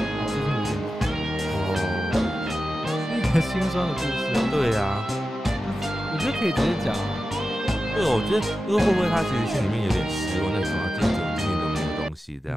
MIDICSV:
0, 0, Header, 1, 6, 480
1, 0, Start_track
1, 0, Tempo, 741015
1, 654, Time_signature, 6, 3, 24, 8
1, 7827, End_track
2, 0, Start_track
2, 0, Title_t, "Tonewheel organ"
2, 0, Program_c, 0, 16
2, 0, Note_on_c, 0, 63, 53
2, 0, Note_on_c, 0, 68, 55
2, 0, Note_on_c, 0, 84, 53
2, 639, Note_off_c, 0, 68, 0
2, 640, Note_off_c, 0, 84, 0
2, 656, Note_on_c, 0, 82, 52
2, 658, Note_on_c, 0, 67, 56
2, 2069, Note_off_c, 0, 63, 0
2, 2080, Note_off_c, 0, 82, 0
2, 2102, Note_on_c, 0, 76, 52
2, 2104, Note_on_c, 0, 84, 54
2, 2104, Note_on_c, 0, 88, 65
2, 3522, Note_off_c, 0, 76, 0
2, 3523, Note_off_c, 0, 84, 0
2, 3523, Note_off_c, 0, 88, 0
2, 3535, Note_on_c, 0, 77, 50
2, 3537, Note_on_c, 0, 82, 54
2, 3538, Note_on_c, 0, 86, 62
2, 4948, Note_off_c, 0, 67, 0
2, 4959, Note_off_c, 0, 77, 0
2, 4960, Note_off_c, 0, 82, 0
2, 4960, Note_off_c, 0, 86, 0
2, 4985, Note_on_c, 0, 84, 51
2, 4987, Note_on_c, 0, 63, 51
2, 4989, Note_on_c, 0, 68, 60
2, 6403, Note_off_c, 0, 84, 0
2, 6405, Note_off_c, 0, 68, 0
2, 6413, Note_on_c, 0, 67, 59
2, 6414, Note_on_c, 0, 82, 55
2, 7827, Note_off_c, 0, 63, 0
2, 7827, Note_off_c, 0, 67, 0
2, 7827, Note_off_c, 0, 82, 0
2, 7827, End_track
3, 0, Start_track
3, 0, Title_t, "Lead electric guitar"
3, 0, Program_c, 1, 29
3, 0, Note_on_c, 1, 68, 78
3, 445, Note_off_c, 1, 68, 0
3, 654, Note_on_c, 1, 70, 80
3, 1138, Note_on_c, 1, 79, 89
3, 1148, Note_off_c, 1, 70, 0
3, 1371, Note_off_c, 1, 79, 0
3, 1374, Note_on_c, 1, 77, 90
3, 1600, Note_on_c, 1, 75, 84
3, 1621, Note_off_c, 1, 77, 0
3, 1839, Note_off_c, 1, 75, 0
3, 1842, Note_on_c, 1, 74, 88
3, 2568, Note_on_c, 1, 72, 75
3, 2589, Note_off_c, 1, 74, 0
3, 2812, Note_on_c, 1, 76, 86
3, 2818, Note_off_c, 1, 72, 0
3, 3326, Note_off_c, 1, 76, 0
3, 3529, Note_on_c, 1, 74, 84
3, 3594, Note_off_c, 1, 74, 0
3, 3769, Note_on_c, 1, 77, 79
3, 4006, Note_off_c, 1, 77, 0
3, 4009, Note_on_c, 1, 75, 78
3, 4053, Note_off_c, 1, 75, 0
3, 4067, Note_on_c, 1, 77, 67
3, 4108, Note_off_c, 1, 77, 0
3, 4111, Note_on_c, 1, 75, 83
3, 4246, Note_off_c, 1, 75, 0
3, 4255, Note_on_c, 1, 74, 77
3, 4735, Note_on_c, 1, 72, 82
3, 4748, Note_off_c, 1, 74, 0
3, 5443, Note_off_c, 1, 72, 0
3, 5446, Note_on_c, 1, 70, 74
3, 5511, Note_off_c, 1, 70, 0
3, 5687, Note_on_c, 1, 68, 76
3, 6203, Note_off_c, 1, 68, 0
3, 6411, Note_on_c, 1, 70, 82
3, 6884, Note_on_c, 1, 79, 82
3, 6905, Note_off_c, 1, 70, 0
3, 7118, Note_off_c, 1, 79, 0
3, 7121, Note_on_c, 1, 77, 82
3, 7371, Note_on_c, 1, 75, 78
3, 7373, Note_off_c, 1, 77, 0
3, 7608, Note_off_c, 1, 75, 0
3, 7610, Note_on_c, 1, 74, 81
3, 7827, Note_off_c, 1, 74, 0
3, 7827, End_track
4, 0, Start_track
4, 0, Title_t, "Overdriven electric guitar"
4, 0, Program_c, 2, 29
4, 0, Note_on_c, 2, 44, 60
4, 0, Note_on_c, 2, 51, 67
4, 0, Note_on_c, 2, 56, 62
4, 0, Note_on_c, 2, 60, 64
4, 0, Note_on_c, 2, 63, 74
4, 0, Note_on_c, 2, 68, 74
4, 169, Note_off_c, 2, 56, 0
4, 172, Note_off_c, 2, 60, 0
4, 177, Note_off_c, 2, 63, 0
4, 177, Note_on_c, 2, 56, 67
4, 179, Note_on_c, 2, 60, 61
4, 180, Note_off_c, 2, 68, 0
4, 185, Note_on_c, 2, 63, 66
4, 188, Note_on_c, 2, 68, 68
4, 410, Note_off_c, 2, 68, 0
4, 413, Note_off_c, 2, 63, 0
4, 417, Note_off_c, 2, 51, 0
4, 418, Note_on_c, 2, 68, 68
4, 419, Note_off_c, 2, 44, 0
4, 419, Note_off_c, 2, 60, 0
4, 421, Note_off_c, 2, 56, 0
4, 421, Note_on_c, 2, 63, 55
4, 426, Note_on_c, 2, 60, 53
4, 429, Note_on_c, 2, 56, 57
4, 641, Note_off_c, 2, 68, 0
4, 643, Note_off_c, 2, 63, 0
4, 646, Note_off_c, 2, 60, 0
4, 647, Note_off_c, 2, 56, 0
4, 654, Note_on_c, 2, 51, 76
4, 658, Note_on_c, 2, 55, 81
4, 660, Note_on_c, 2, 58, 74
4, 661, Note_on_c, 2, 63, 84
4, 666, Note_on_c, 2, 67, 85
4, 893, Note_off_c, 2, 67, 0
4, 894, Note_off_c, 2, 63, 0
4, 895, Note_on_c, 2, 67, 59
4, 902, Note_off_c, 2, 58, 0
4, 902, Note_on_c, 2, 63, 60
4, 910, Note_on_c, 2, 58, 55
4, 1134, Note_off_c, 2, 51, 0
4, 1370, Note_off_c, 2, 63, 0
4, 1372, Note_off_c, 2, 67, 0
4, 1373, Note_off_c, 2, 58, 0
4, 1374, Note_on_c, 2, 67, 75
4, 1378, Note_on_c, 2, 63, 74
4, 1381, Note_on_c, 2, 58, 67
4, 1382, Note_off_c, 2, 55, 0
4, 1384, Note_on_c, 2, 55, 63
4, 1386, Note_on_c, 2, 51, 65
4, 1607, Note_off_c, 2, 58, 0
4, 1608, Note_off_c, 2, 55, 0
4, 1611, Note_on_c, 2, 55, 70
4, 1612, Note_off_c, 2, 63, 0
4, 1615, Note_on_c, 2, 58, 57
4, 1619, Note_on_c, 2, 63, 68
4, 1623, Note_off_c, 2, 67, 0
4, 1626, Note_on_c, 2, 67, 65
4, 1850, Note_off_c, 2, 67, 0
4, 1851, Note_off_c, 2, 63, 0
4, 1853, Note_on_c, 2, 67, 62
4, 1858, Note_off_c, 2, 58, 0
4, 1858, Note_on_c, 2, 63, 62
4, 1860, Note_off_c, 2, 51, 0
4, 1865, Note_on_c, 2, 58, 58
4, 2082, Note_off_c, 2, 63, 0
4, 2085, Note_off_c, 2, 58, 0
4, 2088, Note_on_c, 2, 48, 76
4, 2091, Note_off_c, 2, 55, 0
4, 2093, Note_on_c, 2, 55, 72
4, 2097, Note_on_c, 2, 60, 76
4, 2099, Note_off_c, 2, 67, 0
4, 2099, Note_on_c, 2, 64, 83
4, 2101, Note_on_c, 2, 67, 85
4, 2332, Note_off_c, 2, 67, 0
4, 2334, Note_off_c, 2, 64, 0
4, 2335, Note_on_c, 2, 67, 62
4, 2339, Note_off_c, 2, 60, 0
4, 2342, Note_on_c, 2, 64, 60
4, 2347, Note_on_c, 2, 60, 49
4, 2571, Note_off_c, 2, 48, 0
4, 2808, Note_off_c, 2, 67, 0
4, 2813, Note_off_c, 2, 64, 0
4, 2815, Note_on_c, 2, 67, 80
4, 2816, Note_off_c, 2, 60, 0
4, 2821, Note_on_c, 2, 64, 64
4, 2822, Note_off_c, 2, 55, 0
4, 2824, Note_on_c, 2, 60, 64
4, 2825, Note_on_c, 2, 55, 61
4, 2829, Note_on_c, 2, 48, 62
4, 3051, Note_off_c, 2, 55, 0
4, 3058, Note_off_c, 2, 60, 0
4, 3059, Note_on_c, 2, 55, 56
4, 3060, Note_off_c, 2, 64, 0
4, 3063, Note_off_c, 2, 67, 0
4, 3066, Note_on_c, 2, 60, 63
4, 3068, Note_on_c, 2, 64, 61
4, 3070, Note_on_c, 2, 67, 65
4, 3294, Note_off_c, 2, 67, 0
4, 3301, Note_off_c, 2, 48, 0
4, 3301, Note_off_c, 2, 64, 0
4, 3302, Note_on_c, 2, 67, 65
4, 3305, Note_off_c, 2, 60, 0
4, 3309, Note_on_c, 2, 64, 56
4, 3313, Note_on_c, 2, 60, 49
4, 3521, Note_off_c, 2, 55, 0
4, 3523, Note_off_c, 2, 67, 0
4, 3526, Note_off_c, 2, 64, 0
4, 3528, Note_off_c, 2, 60, 0
4, 3534, Note_on_c, 2, 43, 77
4, 3537, Note_on_c, 2, 50, 72
4, 3542, Note_on_c, 2, 55, 82
4, 3544, Note_on_c, 2, 62, 70
4, 3545, Note_on_c, 2, 58, 82
4, 3548, Note_on_c, 2, 70, 83
4, 3769, Note_off_c, 2, 70, 0
4, 3772, Note_off_c, 2, 62, 0
4, 3776, Note_on_c, 2, 70, 61
4, 3778, Note_off_c, 2, 58, 0
4, 3780, Note_on_c, 2, 62, 60
4, 3781, Note_off_c, 2, 55, 0
4, 3786, Note_on_c, 2, 58, 53
4, 3789, Note_on_c, 2, 55, 47
4, 4013, Note_off_c, 2, 43, 0
4, 4015, Note_off_c, 2, 50, 0
4, 4248, Note_off_c, 2, 70, 0
4, 4251, Note_off_c, 2, 62, 0
4, 4254, Note_off_c, 2, 58, 0
4, 4256, Note_off_c, 2, 55, 0
4, 4256, Note_on_c, 2, 70, 77
4, 4259, Note_on_c, 2, 62, 71
4, 4262, Note_on_c, 2, 58, 69
4, 4264, Note_on_c, 2, 55, 61
4, 4267, Note_on_c, 2, 50, 61
4, 4269, Note_on_c, 2, 43, 60
4, 4484, Note_off_c, 2, 55, 0
4, 4488, Note_off_c, 2, 58, 0
4, 4492, Note_on_c, 2, 55, 58
4, 4493, Note_off_c, 2, 62, 0
4, 4496, Note_on_c, 2, 58, 61
4, 4497, Note_off_c, 2, 70, 0
4, 4501, Note_on_c, 2, 62, 65
4, 4505, Note_on_c, 2, 70, 73
4, 4723, Note_off_c, 2, 70, 0
4, 4727, Note_off_c, 2, 62, 0
4, 4731, Note_on_c, 2, 70, 67
4, 4733, Note_off_c, 2, 58, 0
4, 4735, Note_on_c, 2, 62, 61
4, 4736, Note_off_c, 2, 55, 0
4, 4739, Note_off_c, 2, 50, 0
4, 4740, Note_off_c, 2, 43, 0
4, 4741, Note_on_c, 2, 58, 55
4, 4744, Note_on_c, 2, 55, 51
4, 4957, Note_off_c, 2, 70, 0
4, 4959, Note_off_c, 2, 62, 0
4, 4962, Note_off_c, 2, 58, 0
4, 4964, Note_off_c, 2, 55, 0
4, 4972, Note_on_c, 2, 44, 72
4, 4976, Note_on_c, 2, 51, 77
4, 4978, Note_on_c, 2, 56, 82
4, 4981, Note_on_c, 2, 60, 74
4, 4981, Note_on_c, 2, 63, 87
4, 4985, Note_on_c, 2, 68, 87
4, 5206, Note_off_c, 2, 68, 0
4, 5212, Note_off_c, 2, 60, 0
4, 5213, Note_off_c, 2, 63, 0
4, 5213, Note_on_c, 2, 68, 66
4, 5215, Note_on_c, 2, 63, 64
4, 5218, Note_off_c, 2, 56, 0
4, 5219, Note_on_c, 2, 60, 54
4, 5226, Note_on_c, 2, 56, 49
4, 5452, Note_off_c, 2, 44, 0
4, 5454, Note_off_c, 2, 51, 0
4, 5686, Note_off_c, 2, 68, 0
4, 5690, Note_off_c, 2, 63, 0
4, 5693, Note_off_c, 2, 60, 0
4, 5694, Note_off_c, 2, 56, 0
4, 5694, Note_on_c, 2, 68, 76
4, 5697, Note_on_c, 2, 63, 71
4, 5701, Note_on_c, 2, 60, 71
4, 5702, Note_on_c, 2, 51, 66
4, 5702, Note_on_c, 2, 56, 74
4, 5705, Note_on_c, 2, 44, 64
4, 5927, Note_off_c, 2, 56, 0
4, 5932, Note_off_c, 2, 60, 0
4, 5935, Note_off_c, 2, 63, 0
4, 5935, Note_on_c, 2, 56, 62
4, 5940, Note_on_c, 2, 60, 65
4, 5941, Note_off_c, 2, 68, 0
4, 5943, Note_on_c, 2, 63, 63
4, 5949, Note_on_c, 2, 68, 65
4, 6167, Note_off_c, 2, 68, 0
4, 6169, Note_off_c, 2, 63, 0
4, 6174, Note_off_c, 2, 60, 0
4, 6174, Note_on_c, 2, 68, 72
4, 6176, Note_off_c, 2, 51, 0
4, 6177, Note_off_c, 2, 56, 0
4, 6177, Note_on_c, 2, 63, 60
4, 6178, Note_off_c, 2, 44, 0
4, 6182, Note_on_c, 2, 60, 56
4, 6184, Note_on_c, 2, 56, 59
4, 6398, Note_off_c, 2, 68, 0
4, 6399, Note_off_c, 2, 63, 0
4, 6402, Note_off_c, 2, 60, 0
4, 6403, Note_off_c, 2, 56, 0
4, 6415, Note_on_c, 2, 51, 78
4, 6417, Note_on_c, 2, 55, 77
4, 6421, Note_on_c, 2, 58, 79
4, 6427, Note_on_c, 2, 63, 84
4, 6428, Note_on_c, 2, 67, 84
4, 6654, Note_off_c, 2, 67, 0
4, 6657, Note_on_c, 2, 67, 64
4, 6658, Note_off_c, 2, 63, 0
4, 6661, Note_off_c, 2, 58, 0
4, 6666, Note_on_c, 2, 63, 53
4, 6669, Note_on_c, 2, 58, 59
4, 6892, Note_off_c, 2, 51, 0
4, 7131, Note_off_c, 2, 63, 0
4, 7131, Note_off_c, 2, 67, 0
4, 7134, Note_off_c, 2, 58, 0
4, 7134, Note_on_c, 2, 67, 75
4, 7139, Note_on_c, 2, 63, 77
4, 7141, Note_off_c, 2, 55, 0
4, 7142, Note_on_c, 2, 58, 78
4, 7144, Note_on_c, 2, 55, 67
4, 7148, Note_on_c, 2, 51, 61
4, 7368, Note_off_c, 2, 55, 0
4, 7369, Note_off_c, 2, 58, 0
4, 7371, Note_on_c, 2, 55, 64
4, 7373, Note_off_c, 2, 63, 0
4, 7377, Note_on_c, 2, 58, 72
4, 7380, Note_on_c, 2, 63, 69
4, 7384, Note_off_c, 2, 67, 0
4, 7387, Note_on_c, 2, 67, 64
4, 7610, Note_off_c, 2, 67, 0
4, 7612, Note_off_c, 2, 63, 0
4, 7613, Note_on_c, 2, 67, 63
4, 7616, Note_off_c, 2, 58, 0
4, 7619, Note_off_c, 2, 51, 0
4, 7620, Note_on_c, 2, 63, 57
4, 7624, Note_on_c, 2, 58, 61
4, 7827, Note_off_c, 2, 55, 0
4, 7827, Note_off_c, 2, 58, 0
4, 7827, Note_off_c, 2, 63, 0
4, 7827, Note_off_c, 2, 67, 0
4, 7827, End_track
5, 0, Start_track
5, 0, Title_t, "Fingered electric bass"
5, 0, Program_c, 3, 33
5, 0, Note_on_c, 3, 32, 88
5, 320, Note_off_c, 3, 32, 0
5, 415, Note_on_c, 3, 38, 81
5, 511, Note_off_c, 3, 38, 0
5, 658, Note_on_c, 3, 39, 81
5, 1042, Note_off_c, 3, 39, 0
5, 1135, Note_on_c, 3, 39, 82
5, 1231, Note_off_c, 3, 39, 0
5, 1379, Note_on_c, 3, 39, 87
5, 1762, Note_off_c, 3, 39, 0
5, 1854, Note_on_c, 3, 51, 82
5, 1950, Note_off_c, 3, 51, 0
5, 2097, Note_on_c, 3, 36, 83
5, 2481, Note_off_c, 3, 36, 0
5, 2568, Note_on_c, 3, 36, 80
5, 2667, Note_off_c, 3, 36, 0
5, 2808, Note_on_c, 3, 36, 85
5, 3195, Note_off_c, 3, 36, 0
5, 3295, Note_on_c, 3, 48, 82
5, 3390, Note_off_c, 3, 48, 0
5, 3533, Note_on_c, 3, 31, 82
5, 3918, Note_off_c, 3, 31, 0
5, 4018, Note_on_c, 3, 31, 81
5, 4112, Note_off_c, 3, 31, 0
5, 4254, Note_on_c, 3, 31, 88
5, 4638, Note_off_c, 3, 31, 0
5, 4735, Note_on_c, 3, 31, 77
5, 4830, Note_off_c, 3, 31, 0
5, 4974, Note_on_c, 3, 32, 82
5, 5359, Note_off_c, 3, 32, 0
5, 5451, Note_on_c, 3, 32, 87
5, 5548, Note_off_c, 3, 32, 0
5, 5694, Note_on_c, 3, 32, 92
5, 6078, Note_off_c, 3, 32, 0
5, 6173, Note_on_c, 3, 38, 84
5, 6269, Note_off_c, 3, 38, 0
5, 6416, Note_on_c, 3, 39, 84
5, 6799, Note_off_c, 3, 39, 0
5, 6886, Note_on_c, 3, 39, 87
5, 6984, Note_off_c, 3, 39, 0
5, 7137, Note_on_c, 3, 39, 90
5, 7520, Note_off_c, 3, 39, 0
5, 7609, Note_on_c, 3, 38, 81
5, 7706, Note_off_c, 3, 38, 0
5, 7827, End_track
6, 0, Start_track
6, 0, Title_t, "Drums"
6, 178, Note_on_c, 9, 42, 62
6, 243, Note_off_c, 9, 42, 0
6, 420, Note_on_c, 9, 42, 54
6, 484, Note_off_c, 9, 42, 0
6, 656, Note_on_c, 9, 36, 98
6, 657, Note_on_c, 9, 42, 74
6, 721, Note_off_c, 9, 36, 0
6, 721, Note_off_c, 9, 42, 0
6, 897, Note_on_c, 9, 42, 52
6, 962, Note_off_c, 9, 42, 0
6, 1139, Note_on_c, 9, 42, 54
6, 1204, Note_off_c, 9, 42, 0
6, 1378, Note_on_c, 9, 36, 70
6, 1381, Note_on_c, 9, 42, 67
6, 1389, Note_on_c, 9, 38, 100
6, 1443, Note_off_c, 9, 36, 0
6, 1446, Note_off_c, 9, 42, 0
6, 1453, Note_off_c, 9, 38, 0
6, 1618, Note_on_c, 9, 42, 55
6, 1683, Note_off_c, 9, 42, 0
6, 1857, Note_on_c, 9, 42, 51
6, 1922, Note_off_c, 9, 42, 0
6, 2096, Note_on_c, 9, 42, 70
6, 2097, Note_on_c, 9, 36, 96
6, 2161, Note_off_c, 9, 42, 0
6, 2162, Note_off_c, 9, 36, 0
6, 2340, Note_on_c, 9, 42, 51
6, 2404, Note_off_c, 9, 42, 0
6, 2575, Note_on_c, 9, 42, 55
6, 2639, Note_off_c, 9, 42, 0
6, 2813, Note_on_c, 9, 42, 73
6, 2821, Note_on_c, 9, 38, 100
6, 2878, Note_off_c, 9, 42, 0
6, 2886, Note_off_c, 9, 38, 0
6, 3053, Note_on_c, 9, 42, 59
6, 3118, Note_off_c, 9, 42, 0
6, 3294, Note_on_c, 9, 42, 56
6, 3359, Note_off_c, 9, 42, 0
6, 3530, Note_on_c, 9, 42, 78
6, 3534, Note_on_c, 9, 36, 96
6, 3595, Note_off_c, 9, 42, 0
6, 3599, Note_off_c, 9, 36, 0
6, 3772, Note_on_c, 9, 42, 53
6, 3836, Note_off_c, 9, 42, 0
6, 4014, Note_on_c, 9, 42, 56
6, 4079, Note_off_c, 9, 42, 0
6, 4254, Note_on_c, 9, 42, 77
6, 4255, Note_on_c, 9, 36, 70
6, 4261, Note_on_c, 9, 38, 101
6, 4318, Note_off_c, 9, 42, 0
6, 4319, Note_off_c, 9, 36, 0
6, 4326, Note_off_c, 9, 38, 0
6, 4494, Note_on_c, 9, 42, 59
6, 4559, Note_off_c, 9, 42, 0
6, 4736, Note_on_c, 9, 42, 53
6, 4801, Note_off_c, 9, 42, 0
6, 4973, Note_on_c, 9, 42, 78
6, 4975, Note_on_c, 9, 36, 99
6, 5038, Note_off_c, 9, 42, 0
6, 5040, Note_off_c, 9, 36, 0
6, 5212, Note_on_c, 9, 42, 50
6, 5277, Note_off_c, 9, 42, 0
6, 5455, Note_on_c, 9, 42, 54
6, 5519, Note_off_c, 9, 42, 0
6, 5694, Note_on_c, 9, 36, 73
6, 5696, Note_on_c, 9, 42, 68
6, 5704, Note_on_c, 9, 38, 101
6, 5759, Note_off_c, 9, 36, 0
6, 5761, Note_off_c, 9, 42, 0
6, 5769, Note_off_c, 9, 38, 0
6, 5935, Note_on_c, 9, 42, 55
6, 6000, Note_off_c, 9, 42, 0
6, 6177, Note_on_c, 9, 42, 48
6, 6241, Note_off_c, 9, 42, 0
6, 6414, Note_on_c, 9, 42, 74
6, 6415, Note_on_c, 9, 36, 98
6, 6479, Note_off_c, 9, 36, 0
6, 6479, Note_off_c, 9, 42, 0
6, 6654, Note_on_c, 9, 42, 52
6, 6719, Note_off_c, 9, 42, 0
6, 6896, Note_on_c, 9, 42, 56
6, 6961, Note_off_c, 9, 42, 0
6, 7136, Note_on_c, 9, 36, 72
6, 7136, Note_on_c, 9, 42, 80
6, 7144, Note_on_c, 9, 38, 100
6, 7200, Note_off_c, 9, 36, 0
6, 7201, Note_off_c, 9, 42, 0
6, 7208, Note_off_c, 9, 38, 0
6, 7374, Note_on_c, 9, 42, 57
6, 7439, Note_off_c, 9, 42, 0
6, 7614, Note_on_c, 9, 42, 55
6, 7678, Note_off_c, 9, 42, 0
6, 7827, End_track
0, 0, End_of_file